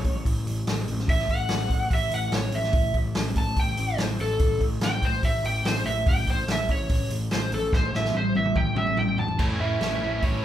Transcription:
Already playing: electric slide guitar C#5
0.04 picked electric bass A1, kick, open hi-hat
0.25 picked electric bass A1, kick, open hi-hat
0.46 picked electric bass A1, open hi-hat
0.67 picked electric bass A1, snare, open hi-hat
0.88 picked electric bass A1, open hi-hat
0.99 snare
1.08 picked electric bass A1, electric slide guitar E5, kick, open hi-hat
1.19 snare
1.28 picked electric bass A1, electric slide guitar F#5, kick, open hi-hat
1.48 picked electric bass A1, snare, open hi-hat
1.70 picked electric bass A1, kick, open hi-hat
1.90 picked electric bass A1, kick, open hi-hat
1.94 electric slide guitar E5
2.11 picked electric bass A1, electric slide guitar F#5, open hi-hat
2.32 picked electric bass A1, electric slide guitar C#5, snare, open hi-hat
2.52 picked electric bass A1, electric slide guitar E5, open hi-hat
2.63 snare
2.73 picked electric bass A1, kick, open hi-hat
2.94 picked electric bass A1, kick, open hi-hat
3.15 picked electric bass A1, snare, open hi-hat
3.35 picked electric bass A1, electric slide guitar A5, kick, open hi-hat
3.56 picked electric bass A1, electric slide guitar G5, kick, open hi-hat
3.77 picked electric bass A1, open hi-hat
3.98 picked electric bass A1, electric slide guitar C5, snare, open hi-hat
4.19 picked electric bass A1, electric slide guitar A4, open hi-hat
4.39 picked electric bass A1, kick, open hi-hat
4.60 picked electric bass A1, kick, open hi-hat
4.81 picked electric bass A1, electric slide guitar G5, snare, open hi-hat
5.02 picked electric bass A1, electric slide guitar C5, kick, open hi-hat
5.23 picked electric bass A1, electric slide guitar E5, kick, open hi-hat
5.43 picked electric bass A1, electric slide guitar G5, open hi-hat
5.64 picked electric bass A1, electric slide guitar C5, snare, open hi-hat
5.85 picked electric bass A1, electric slide guitar E5, open hi-hat
6.06 picked electric bass A1, electric slide guitar G5, kick, open hi-hat
6.27 picked electric bass A1, electric slide guitar C5, kick, open hi-hat
6.47 picked electric bass A1, snare, open hi-hat
6.51 electric slide guitar E5
6.68 picked electric bass A1, electric slide guitar C#5, kick, open hi-hat
6.89 picked electric bass A1, kick, open hi-hat
7.10 picked electric bass A1, open hi-hat
7.31 picked electric bass A1, electric slide guitar C5, snare, open hi-hat
7.51 picked electric bass A1, electric slide guitar A4, open hi-hat
7.73 picked electric bass A1, electric slide guitar C5, kick, snare
7.93 picked electric bass A1, electric slide guitar E5, snare
8.05 snare
8.14 picked electric bass A1, electric slide guitar C5, high tom
8.35 picked electric bass A1, electric slide guitar E5, high tom
8.45 mid tom
8.55 picked electric bass A1, electric slide guitar G5, kick, mid tom
8.76 picked electric bass A1, electric slide guitar E5, mid tom
8.87 mid tom
8.97 picked electric bass A1, electric slide guitar G5, mid tom
9.18 picked electric bass A1, electric slide guitar A5, floor tom
9.28 floor tom
9.39 picked electric bass A1, overdriven electric guitar A2 E3 A3 C#4 E4, kick, crash
9.60 overdriven electric guitar A2 E3 A3 C#4 E4, picked electric bass A2, electric slide guitar E5
9.81 picked electric bass A1, overdriven electric guitar A2 E3 A3 C#4 E4, snare, open hi-hat
10.01 picked electric bass A1, overdriven electric guitar A2 E3 A3 C#4 E4
10.22 picked electric bass A1, overdriven electric guitar A2 E3 A3 C#4 E4, electric slide guitar C#5, kick, open hi-hat

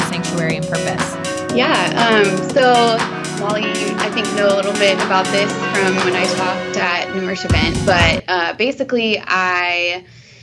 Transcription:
Already playing: tine electric piano E3 F#3 B3 C#4 F#4, analog synth pad F#4 F#5, riser
0.00 kick, clap, closed hi-hat
0.12 clean electric guitar E4 F#4 B4, closed hi-hat
0.23 tine electric piano E3 F#3 B3 C#4 F#4, soft synth lead D#5, open hi-hat
0.38 closed hi-hat
0.50 soft synth lead C#5, kick, closed hi-hat
0.62 open hi-hat
0.74 clean electric guitar E4 F#4 B4, open hi-hat
0.87 closed hi-hat
0.93 soft synth lead D#5
0.99 soft synth lead C#5, kick, clap, closed hi-hat
1.12 clean electric guitar E4 F#4 B4
1.24 clean electric guitar D#4 F#4 C#5, open hi-hat
1.37 closed hi-hat
1.49 tine electric piano D#3 F#3 A#3 C#4 F#4, soft synth lead D#5, kick, closed hi-hat
1.62 clean electric guitar D#4 F#4 D#5
1.74 open hi-hat
1.87 tine electric piano D#3 F#3 A#3 C#4 D#4, closed hi-hat
1.99 soft synth lead C#5, kick, clap, closed hi-hat
2.12 clean electric guitar D#4 F#4 C#5, closed hi-hat
2.23 tine electric piano D#3 F#3 A#3 C#4 F#4, open hi-hat
2.37 closed hi-hat
2.49 soft synth lead A#4, kick, closed hi-hat
2.62 closed hi-hat
2.74 clean electric guitar D#4 F#4 C#5, open hi-hat
2.87 closed hi-hat
2.99 kick, clap, closed hi-hat
3.12 clean electric guitar D#4 F#4 D#5
3.24 open hi-hat
3.37 muted clean electric guitar stroke, closed hi-hat
3.49 tine electric piano D3 F#3 A3 C#4 F#4, kick, closed hi-hat
3.62 clean electric guitar D4 F#4 C#5
3.75 open hi-hat
3.88 tine electric piano D3 F#3 A3 F#4 C#5, closed hi-hat
4.00 kick, clap, closed hi-hat
4.12 clean electric guitar D4 F#4 D5, closed hi-hat
4.24 tine electric piano D3 F#3 A3 C#4 F#4, open hi-hat
4.38 closed hi-hat
4.49 tine electric piano D3 F#3 A3 F#4, kick, closed hi-hat
4.63 open hi-hat
4.74 clean electric guitar D4 F#4 G#4, open hi-hat
4.88 tine electric piano D3 F#3 A3 F#4 C#5, closed hi-hat
5.00 kick, clap, closed hi-hat
5.12 clean electric guitar D4 F#4 G#4
5.24 tine electric piano C#3 F#3 G#3 C#4 F#4, clean electric guitar D#4 B4 C#5, open hi-hat
5.38 closed hi-hat
5.50 tine electric piano C#3 F#3 G#3 C#4 F#4, kick, closed hi-hat
5.62 clean electric guitar D#4 B4 C#5
5.75 open hi-hat
5.87 tine electric piano C#3 F#3 G#3 C#4 F#4, closed hi-hat
5.99 tine electric piano C#3 F#3 G#3, kick, clap, closed hi-hat
6.12 clean electric guitar D#4 B4 D#5, closed hi-hat
6.24 open hi-hat
6.37 tine electric piano C#3 F#3 G#3 C#4 F#4, closed hi-hat
7.49 slap bass F#2, tine electric piano E3 F#3 B3 C#4 F#4, clean electric guitar E4 F#4 B4 C#5, analog synth pad C#5, kick, closed hi-hat, crash, impact
7.62 high conga
7.74 slap bass F#1, open hi-hat
7.87 tine electric piano E3 F#3 B3 C#4 F#4, clean electric guitar E4 F#4 B4 C#5, closed hi-hat
7.93 soft synth lead D#5
8.00 slap bass F#2, soft synth lead C#5, kick, clap, closed hi-hat
8.13 closed hi-hat, high conga

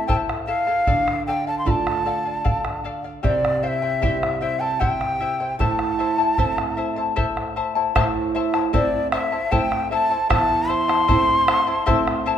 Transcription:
Already playing: nylon-string guitar A2
0.07 charango E4 A4 C5 E5 A5, quena G5, bombo low
0.29 bombo rim
0.47 charango E4 A4 E5 A5, quena F5
0.67 charango E4 A4 A5
0.87 nylon-string guitar D3, charango A4 D5 F5, bombo rim, bombo low
1.08 bombo rim
1.27 charango A4 D5 F5, quena G5
1.47 charango D5 F5, quena A5
1.59 quena C6
1.65 nylon-string guitar A3 D4 F4, charango A4 D5 F5, quena B5, bombo low
1.70 quena A5
1.87 bombo rim
2.05 charango A4 D5 F5
2.25 charango D5 F5
2.44 charango A4 D5 F5, bombo low
2.65 bombo rim
2.84 charango A4 D5 F5
3.04 charango D5 F5
3.23 nylon-string guitar C3, charango E4 G4 C5 E5 G5, quena D5, bombo rim, bombo low
3.45 bombo rim
3.63 charango E4 C5 E5 G5, quena F5
3.68 quena E5
3.82 charango E4 C5 G5
4.01 nylon-string guitar G3 C4 E4, charango E4 G4 C5 E5 G5, bombo low
4.23 bombo rim
4.41 charango E4 C5 E5 G5, quena E5
4.60 charango E4 C5 G5, quena A5
4.80 charango E4 G4 C5 E5 G5, quena G5, bombo low
5.01 bombo rim
5.20 charango E4 C5 E5 G5
5.40 charango E4 C5 G5
5.59 nylon-string guitar A2, charango E4 A4 C5 E5 A5, quena A5, bombo rim, bombo low
5.79 bombo rim
5.99 charango E4 C5 E5 A5
6.18 charango E4 C5 A5, bombo rim
6.38 nylon-string guitar A3 C4 E4, charango E4 A4 C5 E5 A5, bombo rim, bombo low
6.58 bombo rim
6.77 charango E4 C5 E5 A5
6.96 charango E4 C5 A5
7.16 charango E4 A4 C5 E5 A5, bombo low
7.37 bombo rim
7.56 charango E4 C5 E5 A5
7.75 charango E4 C5 A5
7.95 nylon-string guitar A2, charango E4 A4 C5 E5 A5, bombo rim, bombo low
8.35 charango E4 C5 E5 A5
8.54 charango E4 C5 A5, bombo rim
8.73 nylon-string guitar A3 C4 E4, charango E4 A4 C5 E5 A5, quena D5, bombo low
8.94 bombo rim
9.12 charango E4 C5 E5 A5, quena E5, bombo rim
9.32 charango E4 C5 A5
9.51 nylon-string guitar A3 C4 E4, charango E4 A4 C5 E5 A5, quena G5, bombo rim, bombo low
9.72 bombo rim
9.91 charango E4 C5 E5 A5, quena A5
10.10 charango E4 C5 A5
10.29 nylon-string guitar E2, charango E4 A4 C5 E5 A5, quena A5, bombo rim, bombo low
10.51 bombo rim
10.69 charango E4 C5 E5 A5, quena C6
10.88 charango E4 C5 A5, bombo rim
11.08 nylon-string guitar A3 C4 E4, charango E4 A4 C5 E5 A5, bombo low
11.29 bombo rim
11.47 charango E4 C5 E5 A5, bombo rim
11.67 charango E4 C5 A5
11.86 nylon-string guitar A3 C4 E4, charango E4 A4 C5 E5 A5, bombo rim, bombo low
12.07 bombo rim
12.26 charango E4 C5 E5 A5

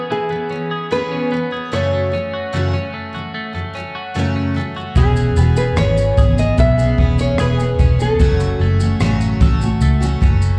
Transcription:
Already playing: steel-string acoustic guitar E3 B3, clean electric guitar B3 C#4 G#4, nylon-string guitar B4
0.10 clean electric guitar E3, nylon-string guitar G#4
0.29 steel-string acoustic guitar E3 B3, clean electric guitar B3
0.49 steel-string acoustic guitar E3 B3, clean electric guitar C#4
0.71 clean electric guitar G#4
0.91 steel-string acoustic guitar E3 B3 C#4 G#4, clean electric guitar B3, nylon-string guitar B4
1.11 clean electric guitar C#4
1.31 steel-string acoustic guitar E3 B3, clean electric guitar B3
1.51 steel-string acoustic guitar E3 B3, clean electric guitar G#4
1.72 steel-string acoustic guitar F#2 C#3 F#3 A3 C#4 F#4, clean electric guitar A3, nylon-string guitar C#5
1.93 clean electric guitar A3
2.12 steel-string acoustic guitar F#2 C#3 F#3, clean electric guitar C#4
2.33 clean electric guitar F#4
2.52 steel-string acoustic guitar F#2 C#3 F#3 A3 C#4 F#4, clean electric guitar A3
2.72 steel-string acoustic guitar F#2 C#3 F#3, clean electric guitar C#4
2.94 clean electric guitar A3
3.13 steel-string acoustic guitar F#2 C#3 F#3, clean electric guitar F#4
3.34 clean electric guitar A3
3.53 steel-string acoustic guitar F#2 C#3 F#3, clean electric guitar A3
3.73 steel-string acoustic guitar F#2 C#3 F#3, clean electric guitar C#4
3.95 clean electric guitar F#4
4.14 steel-string acoustic guitar F#2 C#3 F#3 A3 C#4 F#4, clean electric guitar A3
4.36 clean electric guitar C#4
4.54 steel-string acoustic guitar F#2 C#3 F#3, clean electric guitar A3
4.75 steel-string acoustic guitar F#2 C#3 F#3, clean electric guitar F#4
4.96 fingered electric bass E1, steel-string acoustic guitar E3 B3 C#4 G#4, clean electric guitar E3 G#4, nylon-string guitar G#4, kick, shaker
5.16 shaker
5.36 fingered electric bass E1, steel-string acoustic guitar E3 B3 C#4 G#4, clean electric guitar B3, shaker
5.45 nylon-string guitar F#4
5.56 steel-string acoustic guitar B3 C#4 G#4, nylon-string guitar B4, shaker
5.77 fingered electric bass G#1, steel-string acoustic guitar E3 B3 C#4 G#4, clean electric guitar C#4, nylon-string guitar C#5, cross-stick, shaker
5.97 shaker
6.17 fingered electric bass G#1, steel-string acoustic guitar E3 B3 C#4 G#4, clean electric guitar G#4, kick, shaker
6.37 steel-string acoustic guitar B3 C#4 G#4, nylon-string guitar D#5, shaker
6.58 fingered electric bass B1, clean electric guitar B3, nylon-string guitar E5, kick, shaker
6.77 steel-string acoustic guitar B3 C#4 G#4, shaker
6.98 fingered electric bass E1, steel-string acoustic guitar E3 B3 C#4 G#4, clean electric guitar B3, kick
7.19 clean electric guitar C#4, nylon-string guitar C#5, shaker
7.38 fingered electric bass E1, steel-string acoustic guitar E3 B3 C#4 G#4, clean electric guitar G#4, nylon-string guitar B4, cross-stick, shaker
7.58 steel-string acoustic guitar B3 C#4 G#4, shaker
7.79 fingered electric bass E1, steel-string acoustic guitar E3 B3 C#4 G#4, clean electric guitar C#4, kick, shaker
7.99 steel-string acoustic guitar B3 C#4 G#4, nylon-string guitar A4, shaker
8.19 fingered electric bass F#1, steel-string acoustic guitar F#2 C#3 F#3 A3 C#4 F#4, clean electric guitar F#3 A4, kick, shaker
8.39 cross-stick, shaker
8.60 fingered electric bass F#1, steel-string acoustic guitar F#3 A3 C#4 F#4, clean electric guitar A3
8.80 steel-string acoustic guitar F#3 A3 C#4 F#4, shaker
9.00 fingered electric bass A1, steel-string acoustic guitar F#2 C#3 F#3 A3 C#4 F#4, clean electric guitar C#4, cross-stick, shaker
9.21 shaker
9.40 fingered electric bass A1, steel-string acoustic guitar F#3 A3 C#4 F#4, clean electric guitar A4, kick, shaker
9.60 steel-string acoustic guitar F#3 A3 C#4 F#4, shaker
9.81 fingered electric bass C#2, clean electric guitar A3, shaker
10.00 steel-string acoustic guitar F#3 A3 C#4 F#4, shaker
10.21 fingered electric bass F#1, steel-string acoustic guitar F#3 A3 C#4 F#4, clean electric guitar C#4, kick, shaker
10.42 shaker

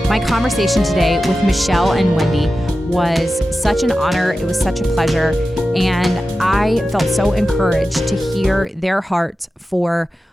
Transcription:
Already playing: steel-string acoustic guitar A#2 F3 A#3 C#4 F4, upright piano A#2 C#4 F4 G#4 A#4, violin section C#5 C#6
0.04 upright bass A#1, soft synth lead F5, kick, closed hi-hat
0.27 upright bass A#1, steel-string acoustic guitar F3 A#3 C#4 F4, upright piano C#4 F4 A#4, violin section C#5 C#6, snare, clap, closed hi-hat
0.52 upright bass A#1, steel-string acoustic guitar A#3 C#4 F4, soft synth lead C#5, open hi-hat
0.75 upright bass C#2, steel-string acoustic guitar C#3 F3 G#3 C#4 F4, upright piano C#3 C#4 F4 G#4, violin section C5 C6, soft synth lead D#5, kick, closed hi-hat
1.00 upright bass C#2, steel-string acoustic guitar G#3 C#4 F4, soft synth lead F5, kick, closed hi-hat
1.23 upright bass C#2, steel-string acoustic guitar F3 G#3 C#4, upright piano C#4 F4 G#4, snare, clap, closed hi-hat
1.27 steel-string acoustic guitar F4
1.49 upright bass C#2, soft synth lead A#4, kick, closed hi-hat
1.71 upright bass A#1, steel-string acoustic guitar A#2 F3 G#3 D4 F4, upright piano A#2 D4 G#4 A#4, violin section A#4 A#5, kick, snare
1.84 snare
1.95 upright bass G#1
2.19 upright bass A#1, steel-string acoustic guitar F3 G#3 D4, upright piano D4 G#4 A#4, clap, mid tom
2.24 steel-string acoustic guitar F4
2.32 mid tom
2.44 upright bass A#1, floor tom
2.56 floor tom
2.67 upright bass D#2, upright piano D#3 D#4 F#4 A#4, kick, closed hi-hat
2.92 upright bass D#2, soft synth lead C#5, closed hi-hat
3.05 closed hi-hat
3.15 upright bass D#2, upright piano D#4 F#4 A#4, soft synth lead C5, snare, clap
3.41 upright bass D#2, kick, closed hi-hat
3.53 closed hi-hat
3.63 upright bass D#2, upright piano D#4 F#4 C#5, soft synth lead A#4, kick, closed hi-hat
3.77 closed hi-hat
3.88 upright bass D#2, soft synth lead C#5, closed hi-hat
4.01 closed hi-hat
4.11 upright bass D#2, upright piano D#4 F#4 A#4, soft synth lead D#5, snare, clap
4.25 closed hi-hat
4.36 upright bass G#1, soft synth lead C5, closed hi-hat
4.48 closed hi-hat
4.60 upright bass A#1, upright piano A#2 C#4 F4 A#4, soft synth lead A#4, kick, closed hi-hat
4.84 upright bass A#1, kick, closed hi-hat
4.97 closed hi-hat
5.08 upright bass A#1, upright piano C#4 F4 C#5, snare, clap
5.32 upright bass A#1, kick, closed hi-hat
5.45 closed hi-hat
5.56 upright bass A#1, upright piano C#4 F4 A#4, closed hi-hat
5.80 upright bass A#1, closed hi-hat
5.93 closed hi-hat
6.03 upright bass A#1, upright piano C#4 F4 A#4, snare, clap
6.17 closed hi-hat
6.28 upright bass G#1, closed hi-hat
6.41 closed hi-hat
6.51 upright bass A#1, upright piano A#2 D#4 G4 A#4, kick, closed hi-hat
6.76 upright bass A#1, soft synth lead C#5, closed hi-hat
6.89 closed hi-hat
6.99 upright bass A#1, upright piano D#4 F#4 A#4, soft synth lead C5, snare, clap
7.06 upright piano G4
7.25 upright bass A#1, kick, closed hi-hat
7.37 closed hi-hat
7.48 upright bass A#1, upright piano D#4 G4 A#4, soft synth lead A#4, kick, closed hi-hat
7.72 upright bass A#1, soft synth lead C#5, closed hi-hat
7.84 closed hi-hat
7.95 upright bass A#1, upright piano D#4 G4 A#4, soft synth lead C5, snare, clap
8.20 upright bass A#1, soft synth lead A#4, closed hi-hat
8.32 closed hi-hat
8.43 upright bass C2, upright piano C3 D#4 G#4 C5, soft synth lead G#4, kick, closed hi-hat

